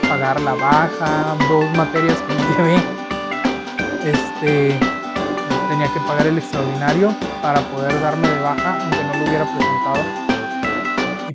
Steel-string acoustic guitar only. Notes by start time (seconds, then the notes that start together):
0.02 A3 D4 F#4 A4
0.23 D4 F#4 A4
0.37 D3 A3 D4 F#4 A4
0.58 D4 F#4 A4
0.71 A3 D4 F#4 A4
0.92 D4 F#4 A4
1.05 G2 D3 G3 D4 G4 B4
1.26 G3 D4 G4 B4
1.39 G3 D4 G4 B4
1.61 G3 D4 G4 B4
1.74 G2 D3 G3 D4 G4 B4
1.95 G3 D4 G4 B4
2.08 G3 D4 G4 B4
2.29 G3 D4 G4 B4
2.42 G2 D3 G3 B3 D4 G4
2.63 G3 B3 D4 G4
2.77 G3 B3 D4 G4
2.98 G3 B3 D4 G4
3.10 G2 D3 G3 B3 D4 G4
3.31 G3 B3 D4 G4
3.44 G3 B3 D4 G4
3.65 G3 B3 D4 G4
3.78 G2 D3 G3 B3 D4 G4
3.99 G3 B3 D4 G4
4.13 G3 B3 D4 G4
4.34 G3 B3 D4 G4
4.47 G2 D3 G3 B3 D4 G4
4.68 G3 B3 D4 G4
4.81 G3 B3 G4
5.03 G3 B3 D4 G4
5.16 G2 D3 G3 B3 D4 G4
5.37 G3 B3 D4 G4
5.50 G3 B3 D4 G4
5.71 G3 B3 D4 G4
5.84 G2 D3 G3 B3 D4 G4
6.05 G3 B3 D4 G4
6.18 G3 B3 D4 G4
6.39 G3 B3 D4 G4
6.52 G2 D3 G3 B3 D4 G4
6.73 G3 B3 D4 G4
6.87 G3 B3 D4 G4
7.08 G3 B3 D4 G4
7.21 G2 D3 G3 B3 D4 G4
7.42 G3 B3 D4 G4
7.55 G3 B3 D4 G4
7.77 G3 B3 D4 G4
7.90 C3 G3 C4 E4 G4
8.11 C4 E4 G4
8.24 G3 C4 E4 G4
8.45 C4 E4 G4
8.58 C3 G3 C4 E4 G4
8.79 C4 E4 G4
8.92 G3 C4 E4 G4
9.13 C4 E4 G4
9.26 C3 G3 C4 E4 G4
9.47 C4 E4 G4
9.60 G3 C4 E4 G4
9.81 C4 E4 G4
9.95 C3 G3 C4 E4 G4
10.15 C4 E4 G4
10.29 G3 C4 E4 G4
10.50 C4 E4 G4
10.63 G2 D3 G3 B3 D4 G4
10.84 G3 B3 D4 G4
10.97 G3 B3 D4 G4
11.19 G3 B3 D4 G4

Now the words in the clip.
pagar, la baja, dos materias que me llevé. Este, tenía que pagar el extraordinario para poder darme de baja, aunque no lo hubiera presentado. Y